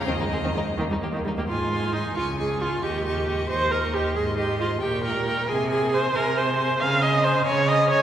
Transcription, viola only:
0.08 0.13 D#3 medium
0.21 0.26 G#3 soft
0.33 0.37 C4 medium
0.44 0.48 D#3 medium
0.55 0.59 G#3 soft
0.78 0.83 D#3 medium
0.91 0.95 G3 soft
1.01 1.06 A#3 soft
1.13 1.18 D#3 medium
1.24 1.29 G3 medium
1.38 1.42 A#3 medium
1.48 1.94 F4 medium
1.92 2.15 D#4 soft
2.16 2.24 F4 medium
2.37 2.63 G#4 medium
2.61 2.84 F4 medium
2.83 3.05 G4 medium
3.05 3.49 G4 medium
3.50 3.73 C5 medium
3.71 3.95 A#4 medium
3.94 4.15 G4 medium
4.15 4.23 G#4 medium
4.38 4.59 G4 medium
4.60 4.68 F4 medium
4.82 5.03 G4 medium
5.04 5.51 A#4 medium
5.49 5.70 G#4 medium
5.71 5.95 G#4 medium
5.94 6.17 C5 medium
6.16 6.38 A#4 medium
6.37 6.82 C5 medium
6.80 7.03 F5 medium
7.01 7.25 D#5 medium
7.24 7.45 C5 medium
7.47 7.70 C#5 medium
7.68 7.90 D#5 medium
7.91 8.02 C#5 medium

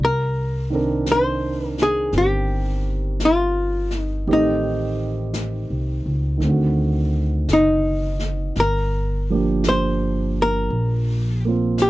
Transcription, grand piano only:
0.70 4.26 D#3 soft
0.70 2.12 C4 soft
0.70 4.29 D4 soft
0.75 4.29 A#4 medium
2.13 4.27 C4 soft
2.13 4.27 G4 soft
4.28 6.36 D#3 soft
4.28 6.42 A3 soft
4.28 6.40 C4 soft
4.28 6.42 G4 medium
6.38 8.54 D#3 soft
6.38 8.56 C4 soft
6.45 8.58 D3 soft
6.45 8.60 F#4 soft
9.30 11.90 F3 soft
9.30 11.44 A#3 soft
9.30 11.90 D4 soft
9.30 11.90 G4 soft
11.45 11.90 A#3 soft
11.45 11.90 C4 soft
11.45 11.90 F4 soft

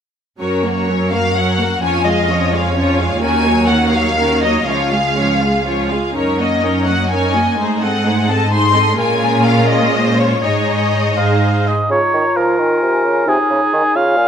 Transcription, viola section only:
0.40 0.63 F#3 soft
0.40 0.63 C#4 soft
0.63 0.89 A#3 soft
0.88 1.12 F#3 soft
0.88 1.12 C#4 soft
1.11 1.35 A#3 soft
1.35 1.57 F#3 soft
1.35 1.57 C#4 soft
1.58 1.82 A#3 soft
1.81 2.04 F3 soft
1.81 2.04 C#4 soft
2.05 2.29 G#3 soft
2.05 2.29 F4 soft
2.29 2.52 F3 soft
2.29 2.52 C#4 soft
2.52 2.76 G#3 soft
2.52 2.76 F4 soft
2.75 2.97 F3 soft
2.75 2.97 C#4 soft
2.99 3.22 G#3 soft
2.99 3.22 F4 soft
3.22 3.44 D#3 soft
3.22 3.44 C#4 soft
3.46 3.70 F#3 soft
3.46 3.70 A#3 soft
3.69 3.93 D#3 soft
3.69 3.93 C#4 soft
3.93 4.18 F#3 soft
3.93 4.18 A#3 soft
4.17 4.41 D#3 soft
4.17 4.41 C#4 soft
4.43 4.68 F#3 soft
4.43 4.68 A#3 soft
4.67 4.90 F3 soft
4.67 4.91 C#4 soft
4.92 5.17 G#3 soft
4.92 5.17 F4 soft
5.16 5.41 F3 soft
5.16 5.41 C#4 soft
5.41 5.66 G#3 soft
5.41 5.66 F4 soft
5.66 5.89 F3 soft
5.66 5.89 C#4 soft
5.91 6.15 G#3 soft
5.91 6.15 F4 soft
6.14 6.37 C#4 soft
6.14 6.37 D#4 soft
6.38 6.63 A#3 soft
6.38 6.61 C#4 soft
6.62 6.85 C#4 soft
6.62 6.87 D#4 soft
6.86 7.11 A#3 soft
6.86 7.09 C#4 soft
7.10 7.33 C#4 soft
7.10 7.32 D#4 soft
7.34 7.58 A#3 soft
7.34 7.58 C#4 soft
7.58 7.80 A3 soft
7.58 7.80 D#4 soft
7.82 8.06 G#3 soft
7.82 8.06 C4 soft
8.05 8.28 A3 soft
8.05 8.29 D#4 soft
8.28 8.52 G#3 soft
8.28 8.52 C4 soft
8.51 8.73 A3 soft
8.51 8.73 D#4 soft
8.74 8.96 G#3 soft
8.74 8.98 C4 soft
8.97 10.38 G#3 soft
8.97 10.38 C#4 soft
10.44 11.16 G#3 soft
10.44 11.16 D#4 soft
11.17 11.69 G#3 soft
11.17 11.69 D#4 soft

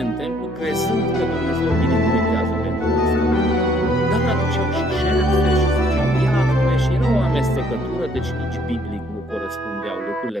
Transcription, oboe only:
1.14 1.73 B4 medium
1.71 2.79 E5 medium
2.81 2.88 F#5 medium
2.98 3.17 D#5 medium
3.16 3.35 F#5 medium
3.33 4.93 B4 medium
4.91 5.96 D5 medium
5.96 6.51 A4 medium
6.49 6.87 C5 medium
7.03 7.59 E5 medium
7.57 7.95 D#5 medium
8.15 8.98 G5 medium
9.30 9.84 G#4 medium
9.83 10.02 F#4 medium
10.00 10.29 E4 soft

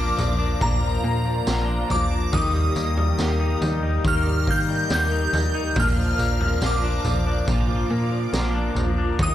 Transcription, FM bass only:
0.00 0.14 A#1 loud
0.19 0.56 A#1 loud
0.61 0.99 A#1 loud
1.04 1.42 A#2 loud
1.47 1.85 A#1 medium
1.90 2.28 A#1 medium
2.33 2.71 D#2 loud
2.76 3.14 D#2 loud
3.19 3.57 D#2 medium
3.62 3.99 D#2 loud
4.05 4.49 D#2 loud
4.48 4.85 D#3 loud
4.91 5.28 D#2 loud
5.33 5.71 D#2 loud
5.76 6.14 A#1 loud
6.19 6.56 A#1 loud
6.62 6.99 A#1 loud
7.05 7.42 A#1 loud
7.48 7.85 A#1 loud
7.90 8.28 A#2 loud
8.33 8.71 A#1 medium
8.75 9.13 A#1 medium
9.19 9.34 D#2 loud

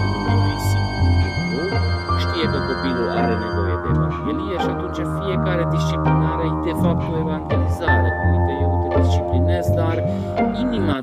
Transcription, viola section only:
0.29 0.82 A#3 soft
0.29 0.82 A#4 soft
1.74 2.27 C4 soft
1.74 2.27 A#4 soft
3.19 3.72 C4 soft
3.19 3.72 A#4 soft
4.63 5.16 C4 soft
4.63 5.16 A#4 soft
6.07 6.60 C4 soft
6.07 6.60 A#4 soft
7.53 8.06 A3 soft
7.53 8.06 C4 soft
8.96 9.50 C4 soft
8.96 9.49 A4 soft
10.41 10.93 A#3 soft
10.41 10.93 A#4 soft

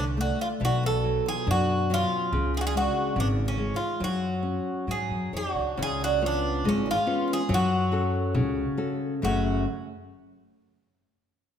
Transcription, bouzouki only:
0.21 0.41 F#4 medium
0.41 0.47 F4 medium
0.65 0.83 F#4 loud
0.86 1.28 A4 loud
1.28 1.49 G#4 loud
1.51 1.93 F#4 loud
1.94 2.51 F4 loud
2.57 2.65 F#4 medium
2.57 2.61 G#4 medium
2.67 2.76 G#4 loud
2.77 3.19 F#4 medium
3.20 3.27 D4 medium
3.48 3.75 C#4 medium
3.76 4.03 F4 medium
4.04 5.31 F#4 medium
4.91 5.31 G#4 medium
5.37 5.81 F#4 medium
5.83 6.03 G#4 loud
6.04 6.24 F#4 medium
6.26 6.68 D4 medium
6.69 6.88 C#4 medium
6.91 7.32 F4 medium
7.33 7.52 G#4 loud
7.54 8.77 F#4 medium
9.25 9.65 F#4 medium

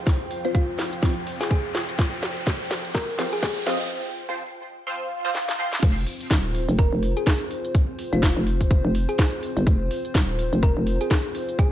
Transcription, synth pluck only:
0.45 0.51 F4 medium
0.55 0.64 F4 medium
1.41 1.47 G#4 medium
1.51 1.60 G#4 medium
2.95 3.10 A#4 medium
3.33 3.39 G#4 medium
3.43 3.52 G#4 medium
6.79 6.94 A#4 medium
7.17 7.23 G#4 medium
7.27 7.36 G#4 medium
8.13 8.19 F4 medium
8.23 8.32 F4 medium
9.09 9.15 G#4 medium
9.19 9.28 G#4 medium
10.63 10.79 A#4 medium
11.01 11.07 G#4 loud
11.11 11.20 G#4 medium
11.59 11.71 G#4 medium

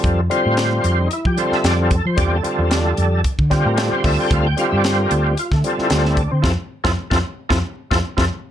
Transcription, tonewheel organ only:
0.00 0.20 D3 medium
0.00 0.21 G3 medium
0.00 0.21 C4 medium
0.00 0.21 F4 medium
0.00 0.21 A4 medium
0.30 1.08 D3 medium
0.30 1.08 G3 medium
0.30 1.08 C4 medium
0.30 0.84 F4 medium
0.30 1.09 C5 medium
0.85 0.98 F4 medium
1.01 1.12 D#4 medium
1.13 1.26 E4 medium
1.27 1.38 G4 medium
1.37 1.96 D3 medium
1.37 1.96 G3 medium
1.37 1.96 C4 medium
1.37 1.80 F4 medium
1.37 1.91 A4 medium
1.37 1.52 C5 medium
1.55 1.65 E5 medium
1.67 1.80 D5 medium
1.81 1.92 F4 medium
1.92 2.05 A4 medium
2.07 2.18 C5 medium
2.16 2.37 D3 medium
2.16 2.37 G3 medium
2.16 2.37 C4 medium
2.16 2.38 F4 medium
2.16 2.38 G4 medium
2.16 2.32 D5 medium
2.33 2.43 A4 medium
2.43 3.21 D3 medium
2.43 3.21 G3 medium
2.43 2.60 C4 medium
2.43 2.86 F4 medium
2.43 3.22 A4 medium
2.61 2.72 C4 medium
2.74 2.86 D4 medium
2.87 2.94 F4 medium
3.50 4.02 D3 medium
3.50 4.03 G3 medium
3.50 4.03 C4 medium
3.50 4.03 F4 medium
3.50 4.05 G4 medium
3.67 3.78 A#4 medium
3.79 3.92 A4 medium
3.93 4.04 C5 medium
4.03 4.47 D3 medium
4.03 4.47 G3 medium
4.03 4.48 C4 medium
4.03 4.48 F4 medium
4.03 4.48 A4 medium
4.03 4.18 E5 loud
4.20 4.31 G5 loud
4.32 4.45 F5 medium
4.47 4.58 G5 loud
4.57 5.35 D3 medium
4.57 5.35 G3 medium
4.57 5.35 C4 medium
4.57 5.35 F4 medium
4.57 5.25 G4 medium
4.57 4.67 F5 loud
4.69 4.76 E5 medium
4.77 4.85 D5 loud
4.86 4.99 C5 medium
5.00 5.11 A#4 medium
5.12 5.25 A4 medium
5.26 5.37 G4 medium
5.39 5.52 F4 medium
5.53 5.64 A3 medium
5.64 6.22 D3 medium
5.64 6.22 G3 medium
5.64 6.22 C4 medium
5.64 5.90 F4 medium
5.64 6.23 A4 medium
5.79 5.91 E4 medium
5.91 6.05 F4 medium
6.07 6.18 E4 medium
6.17 6.31 D4 medium
6.31 6.43 C4 medium
6.42 6.53 C4 medium
6.42 6.52 E4 medium
6.42 6.52 F4 medium
6.42 6.52 A4 medium
6.84 6.92 C4 loud
6.84 6.92 E4 loud
6.84 6.92 F4 loud
6.84 6.92 A4 loud
7.10 7.19 C4 medium
7.10 7.19 E4 medium
7.10 7.19 F4 medium
7.10 7.19 A4 loud
7.49 7.59 C4 loud
7.49 7.59 E4 medium
7.49 7.59 F4 loud
7.49 7.59 A4 loud
7.91 7.99 C4 loud
7.91 7.99 E4 medium
7.91 7.99 F4 loud
7.91 7.99 A4 medium
8.17 8.25 C4 loud
8.17 8.25 E4 loud
8.17 8.25 F4 medium
8.17 8.26 A4 medium

